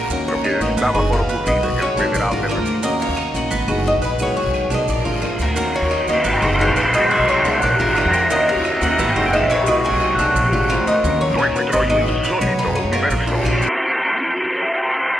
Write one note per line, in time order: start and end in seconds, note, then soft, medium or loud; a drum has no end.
0.00 0.25 F#4 medium
0.00 0.29 A#4 medium
0.10 0.34 D#2 medium
0.10 0.61 D#3 medium
0.10 0.44 A#3 medium
0.10 0.61 A#3 medium
0.10 0.61 C#4 medium
0.10 0.60 F#4 medium
0.10 long guiro medium
0.10 maracas loud
0.27 0.59 A#4 medium
0.27 0.61 C#5 medium
0.27 maracas soft
0.35 0.60 D#2 medium
0.44 0.77 D#4 medium
0.44 short guiro medium
0.44 claves medium
0.44 maracas soft
0.60 0.76 A1 medium
0.60 0.78 A#3 soft
0.60 0.78 C#4 medium
0.60 0.78 F#4 medium
0.60 1.09 B4 medium
0.60 1.13 D#5 medium
0.60 short guiro medium
0.60 maracas medium
0.77 0.94 G#1 loud
0.77 0.94 B3 medium
0.77 muted nylon-string guitar stroke medium
0.77 long guiro medium
0.77 maracas medium
0.94 1.19 F#1 loud
0.94 1.11 F#3 medium
0.94 1.11 B3 medium
0.94 1.12 D#4 medium
0.94 1.28 F#4 medium
0.94 1.12 G#4 medium
0.94 claves medium
0.94 maracas soft
1.12 1.45 F#3 medium
1.12 1.46 B3 medium
1.12 1.46 D#4 medium
1.12 1.46 G#4 medium
1.12 1.44 B4 medium
1.12 1.47 F5 loud
1.12 short guiro medium
1.12 maracas soft
1.21 1.48 D#2 medium
1.29 1.62 B4 medium
1.29 short guiro medium
1.29 maracas medium
1.45 1.71 B1 loud
1.45 1.96 B2 medium
1.45 1.97 D#3 medium
1.45 1.97 G#3 medium
1.45 1.97 B3 medium
1.45 1.96 F#4 medium
1.45 1.78 B4 medium
1.45 1.82 D#5 loud
1.45 long guiro medium
1.45 claves medium
1.45 maracas medium
1.63 1.96 F#4 medium
1.63 maracas soft
1.72 1.96 B1 medium
1.80 2.13 G#4 medium
1.80 2.17 C#5 loud
1.80 short guiro medium
1.80 claves medium
1.80 maracas soft
1.97 2.14 B1 medium
1.97 2.14 D#3 medium
1.97 2.14 G#3 medium
1.97 2.14 B3 medium
1.97 2.31 D4 medium
1.97 2.14 F#4 medium
1.97 short guiro medium
1.97 maracas medium
2.14 2.31 A#1 loud
2.14 2.31 A#4 medium
2.14 2.31 D5 medium
2.14 muted nylon-string guitar stroke medium
2.14 long guiro medium
2.14 maracas loud
2.31 2.56 G#1 loud
2.31 2.48 G#3 medium
2.31 2.49 D4 medium
2.31 2.48 F4 medium
2.31 2.48 F#4 medium
2.31 2.50 A#4 medium
2.31 maracas soft
2.48 2.82 F3 medium
2.48 2.83 G#3 medium
2.48 2.83 D4 medium
2.48 2.83 F4 medium
2.48 2.82 A#4 medium
2.48 2.81 A#4 medium
2.48 2.83 D5 loud
2.48 short guiro medium
2.48 claves medium
2.48 maracas soft
2.57 2.83 D2 loud
2.65 short guiro medium
2.65 maracas medium
2.82 3.07 D#2 loud
2.82 3.33 D#3 medium
2.82 3.16 A#3 medium
2.82 3.34 A#3 medium
2.82 3.34 C#4 medium
2.82 3.33 F#4 medium
2.82 2.91 A#4 medium
2.82 2.89 D#5 loud
2.82 long guiro medium
2.82 maracas loud
3.00 3.32 C#5 medium
3.00 3.33 F5 loud
3.00 maracas soft
3.09 3.33 D#2 medium
3.17 3.50 D#4 medium
3.17 short guiro medium
3.17 claves medium
3.17 maracas soft
3.34 3.50 A#1 medium
3.34 3.51 A#3 medium
3.34 3.51 C#4 medium
3.34 3.51 F#4 medium
3.34 3.82 D#5 medium
3.34 3.83 F#5 loud
3.34 short guiro medium
3.34 maracas medium
3.51 3.67 G#1 loud
3.51 3.68 B3 medium
3.51 muted nylon-string guitar stroke medium
3.51 long guiro medium
3.51 maracas medium
3.68 3.92 F#1 loud
3.68 3.84 F#3 medium
3.68 3.85 B3 medium
3.68 3.85 D#4 medium
3.68 4.01 F#4 medium
3.68 3.85 G#4 medium
3.68 claves medium
3.68 maracas soft
3.85 4.19 F#3 medium
3.85 4.19 B3 medium
3.85 4.20 D#4 medium
3.85 4.20 G#4 medium
3.85 4.02 B4 medium
3.85 4.02 D#5 loud
3.85 short guiro medium
3.85 maracas soft
3.94 4.20 A#1 loud
4.02 4.10 G#4 medium
4.02 4.35 B4 medium
4.02 4.10 B4 medium
4.02 short guiro medium
4.02 maracas medium
4.19 4.44 B1 loud
4.19 4.70 B2 medium
4.19 4.71 D#3 medium
4.19 4.71 G#3 medium
4.19 4.70 B3 medium
4.19 4.70 F#4 medium
4.19 4.68 G#4 medium
4.19 4.69 C#5 loud
4.19 long guiro medium
4.19 claves medium
4.19 maracas loud
4.37 4.70 F#4 medium
4.37 maracas soft
4.46 4.70 B1 medium
4.54 short guiro medium
4.54 claves medium
4.54 maracas soft
4.70 4.87 B1 medium
4.70 4.88 D#3 medium
4.70 4.87 G#3 medium
4.70 4.88 B3 medium
4.70 5.04 D4 medium
4.70 4.87 F#4 medium
4.70 4.87 B4 medium
4.70 4.89 D#5 medium
4.70 short guiro medium
4.70 maracas medium
4.88 5.04 A#1 loud
4.88 5.20 A#4 loud
4.88 5.21 D5 medium
4.88 muted nylon-string guitar stroke medium
4.88 long guiro medium
4.88 maracas medium
5.05 5.22 G#1 loud
5.05 5.21 G#3 medium
5.05 5.22 D4 medium
5.05 5.21 F4 medium
5.05 5.22 F4 medium
5.05 maracas soft
5.22 5.38 A#1 medium
5.22 5.54 F3 medium
5.22 5.56 G#3 medium
5.22 5.56 D4 medium
5.22 5.56 F4 medium
5.22 5.55 A#4 medium
5.22 short guiro medium
5.22 claves medium
5.22 maracas soft
5.39 5.56 D2 medium
5.39 5.71 F#4 medium
5.39 5.75 A#4 loud
5.39 short guiro medium
5.39 maracas medium
5.55 5.81 D#2 loud
5.55 6.06 D#3 medium
5.55 6.07 A#3 medium
5.55 5.90 A#3 medium
5.55 6.07 C#4 medium
5.55 6.07 F#4 medium
5.55 long guiro medium
5.55 maracas loud
5.74 6.06 A#4 medium
5.74 6.06 C#5 loud
5.74 maracas soft
5.82 6.06 D#2 medium
5.91 6.24 D#4 medium
5.91 short guiro medium
5.91 claves medium
5.91 maracas soft
6.07 6.24 D#2 medium
6.07 6.25 A#3 medium
6.07 6.25 C#4 medium
6.07 6.24 F#4 medium
6.07 6.56 B4 medium
6.07 6.61 D#5 loud
6.07 short guiro medium
6.07 maracas medium
6.24 6.41 G#1 loud
6.24 6.41 B3 medium
6.24 muted nylon-string guitar stroke medium
6.24 long guiro medium
6.24 maracas loud
6.42 6.66 F#1 loud
6.42 6.59 F#3 medium
6.42 6.59 B3 medium
6.42 6.59 D#4 medium
6.42 6.75 F#4 medium
6.42 6.59 G#4 medium
6.42 claves medium
6.42 maracas soft
6.59 6.93 F#3 medium
6.59 6.93 B3 medium
6.59 6.94 D#4 medium
6.59 6.94 G#4 medium
6.59 6.92 B4 medium
6.59 6.94 F5 loud
6.59 short guiro medium
6.59 maracas soft
6.67 6.93 A#1 loud
6.76 7.09 B4 medium
6.76 short guiro medium
6.76 maracas medium
6.93 7.17 B1 loud
6.93 7.45 B2 medium
6.93 7.45 D#3 medium
6.93 7.45 G#3 medium
6.93 7.45 B3 medium
6.93 7.44 F#4 medium
6.93 7.26 B4 medium
6.93 7.26 D#5 loud
6.93 long guiro medium
6.93 claves medium
6.93 maracas loud
7.10 7.44 F#4 medium
7.10 maracas soft
7.19 7.43 B1 medium
7.28 7.60 G#4 medium
7.28 7.60 C#5 loud
7.28 short guiro medium
7.28 claves medium
7.28 maracas soft
7.45 7.61 B1 medium
7.45 7.63 D#3 medium
7.45 7.62 G#3 medium
7.45 7.62 B3 medium
7.45 7.78 D4 medium
7.45 7.61 F#4 medium
7.45 short guiro medium
7.45 maracas medium
7.62 7.78 A#1 loud
7.62 7.70 A#4 loud
7.62 7.68 D5 loud
7.62 muted nylon-string guitar stroke medium
7.62 long guiro medium
7.62 maracas medium
7.79 8.04 G#1 loud
7.79 7.95 G#3 medium
7.79 7.96 D4 medium
7.79 7.95 F4 medium
7.79 7.96 F4 medium
7.79 7.95 F#4 medium
7.79 7.97 A#4 medium
7.79 maracas soft
7.96 8.30 F3 medium
7.96 8.30 G#3 medium
7.96 8.30 D4 medium
7.96 8.31 F4 medium
7.96 8.29 A#4 medium
7.96 8.28 A#4 medium
7.96 8.29 D5 loud
7.96 short guiro medium
7.96 claves medium
7.96 maracas soft
8.05 8.30 F2 loud
8.13 short guiro medium
8.13 maracas medium
8.30 8.55 D#2 loud
8.30 8.81 D#3 medium
8.30 8.64 A#3 medium
8.30 8.81 A#3 medium
8.30 8.81 C#4 medium
8.30 8.80 F#4 medium
8.30 8.47 A#4 medium
8.30 8.49 D#5 loud
8.30 long guiro medium
8.30 maracas loud
8.48 8.79 C#5 loud
8.48 8.82 F5 loud
8.48 maracas soft
8.56 8.81 D#2 medium
8.65 8.98 D#4 medium
8.65 short guiro medium
8.65 claves medium
8.65 maracas soft
8.81 8.98 D#2 medium
8.81 8.99 A#3 soft
8.81 8.99 C#4 medium
8.81 8.98 F#4 medium
8.81 9.30 D#5 medium
8.81 9.33 F#5 loud
8.81 short guiro medium
8.81 maracas medium
8.99 9.15 G#1 loud
8.99 9.16 B3 medium
8.99 muted nylon-string guitar stroke medium
8.99 long guiro medium
8.99 maracas medium
9.16 9.40 F#1 loud
9.16 9.32 F#3 medium
9.16 9.33 B3 medium
9.16 9.33 D#4 medium
9.16 9.49 F#4 medium
9.16 9.33 G#4 medium
9.16 claves medium
9.16 maracas soft
9.33 9.67 F#3 medium
9.33 9.67 B3 medium
9.33 9.67 D#4 medium
9.33 9.68 G#4 medium
9.33 9.49 B4 medium
9.33 9.51 D#5 loud
9.33 short guiro medium
9.33 maracas soft
9.42 9.66 A#1 loud
9.50 9.67 A#4 medium
9.50 9.83 B4 medium
9.50 9.68 C#5 loud
9.50 short guiro medium
9.50 maracas medium
9.66 9.91 B1 loud
9.66 10.18 B2 medium
9.66 10.18 D#3 medium
9.66 10.19 G#3 medium
9.66 10.18 B3 medium
9.66 10.17 F#4 medium
9.66 9.75 B4 medium
9.66 9.73 D#5 loud
9.66 long guiro medium
9.66 claves medium
9.66 maracas medium
9.84 10.18 F#4 medium
9.84 10.33 D#5 medium
9.84 10.50 G#5 loud
9.84 maracas soft
9.92 10.17 B1 loud
10.01 short guiro medium
10.01 claves medium
10.01 maracas soft
10.18 10.34 B1 medium
10.18 10.36 D#3 medium
10.18 10.35 G#3 medium
10.18 10.36 B3 medium
10.18 10.52 D4 medium
10.18 10.35 F#4 medium
10.18 short guiro medium
10.18 maracas medium
10.35 10.52 A#1 loud
10.35 muted nylon-string guitar stroke medium
10.35 long guiro medium
10.35 maracas medium
10.52 10.77 G#1 medium
10.52 10.69 G#3 medium
10.52 10.70 D4 medium
10.52 10.69 F4 medium
10.52 10.70 F4 medium
10.52 maracas soft
10.69 11.04 F3 medium
10.69 11.04 G#3 medium
10.69 11.04 D4 medium
10.69 11.04 F4 medium
10.69 11.03 A#4 medium
10.69 10.77 D5 medium
10.69 10.75 F5 loud
10.69 short guiro medium
10.69 claves medium
10.69 maracas soft
10.78 11.03 D2 medium
10.87 11.19 A#4 medium
10.87 11.21 D#5 loud
10.87 short guiro medium
10.87 maracas medium
11.04 11.29 D#2 loud
11.04 11.55 D#3 medium
11.04 11.38 A#3 medium
11.04 11.55 A#3 medium
11.04 11.55 C#4 medium
11.04 11.54 F#4 medium
11.04 long guiro medium
11.04 maracas medium
11.20 11.69 A#4 medium
11.20 11.69 C#5 loud
11.20 maracas soft
11.30 11.47 A#1 medium
11.38 11.55 C#4 medium
11.38 short guiro medium
11.38 claves medium
11.38 maracas soft
11.47 11.72 D#2 medium
11.55 11.73 A#3 medium
11.55 11.73 C#4 medium
11.55 11.72 F#4 medium
11.55 11.89 B4 medium
11.55 short guiro medium
11.55 maracas medium
11.72 12.06 G#1 loud
11.72 11.89 B4 medium
11.72 11.88 D#5 loud
11.72 muted nylon-string guitar stroke medium
11.72 long guiro medium
11.72 maracas medium
11.90 12.05 F#3 medium
11.90 12.06 B3 medium
11.90 12.07 D#4 medium
11.90 12.23 F#4 medium
11.90 12.07 G#4 medium
11.90 12.38 B4 medium
11.90 12.41 D#5 loud
11.90 claves medium
11.90 maracas soft
12.06 12.23 A#1 medium
12.06 12.40 F#3 medium
12.06 12.41 B3 medium
12.06 12.41 D#4 medium
12.06 12.42 G#4 medium
12.06 short guiro medium
12.06 maracas soft
12.24 12.58 B3 medium
12.24 short guiro medium
12.24 maracas medium
12.41 12.66 B1 loud
12.41 12.92 B2 medium
12.41 12.92 D#3 medium
12.41 12.93 G#3 medium
12.41 12.92 B3 medium
12.41 12.91 F#4 medium
12.41 12.56 G#4 medium
12.41 12.59 C#5 loud
12.41 long guiro medium
12.41 claves medium
12.41 maracas loud
12.57 12.92 D#4 medium
12.57 12.73 G#4 medium
12.57 12.76 B4 loud
12.57 maracas soft
12.67 12.83 F#2 medium
12.74 12.91 G#4 medium
12.74 12.93 C#5 loud
12.74 short guiro medium
12.74 claves medium
12.74 maracas soft
12.84 13.09 F#2 medium
12.91 13.10 D#3 soft
12.91 13.09 G#3 medium
12.91 13.10 B3 medium
12.91 13.24 F4 medium
12.91 13.26 F4 medium
12.91 13.09 F#4 medium
12.91 13.25 A#4 loud
12.91 short guiro medium
12.91 maracas medium
13.10 13.43 A#1 loud
13.10 muted nylon-string guitar stroke medium
13.10 long guiro medium
13.10 maracas medium
13.27 13.44 G#3 medium
13.27 13.44 D4 medium
13.27 13.44 F4 medium
13.27 maracas soft
13.44 13.61 A#1 medium
13.44 13.69 F3 medium
13.44 13.69 G#3 medium
13.44 13.69 D4 medium
13.44 13.69 F4 medium
13.44 13.69 D5 medium
13.44 13.69 F5 loud
13.44 short guiro medium
13.44 claves medium
13.44 maracas soft
13.62 short guiro medium
13.62 maracas medium